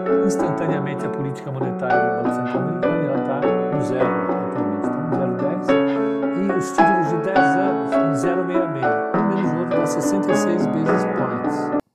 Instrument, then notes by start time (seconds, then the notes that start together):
felt piano
Already playing: A2 F#3 A3 C#5 E5 F#5
0.06 A3 C#4 A4
0.39 A2
0.69 F#3
0.99 A3
1.61 F#3
1.90 A3 D5 F#5
2.25 B2
2.55 F#3
2.83 D4 B4 D5
3.15 B2
3.42 F#3 A4 C#5
3.72 D4
4.00 F#2 F#4 B4
4.29 F#3
4.56 D4
4.84 B2
5.12 F#3
5.39 D4
5.68 C#3 A4 C#5
5.96 A3
6.22 C#4
6.49 F#4
6.78 E4 E5 G#5
7.06 A3
7.35 C#3 C#5 F#5
7.64 A3
7.92 C#4 C#5 E5
8.23 F#4
8.54 E4
8.83 A3 D5 F#5
9.14 E2
9.44 B2
9.71 D3 B4 D5
10.03 D4
10.29 G#3 G#4 C#5
10.60 B2
10.86 B1 G#4 B4
11.17 B2
11.44 D3
11.72 D4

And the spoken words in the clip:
instantaneamente a política monetária do Banco Central Americano e ela está no zero atualmente. Então, 0,10. E os títulos de 10 anos em 0,66. Um menos outro dá 66 basis points.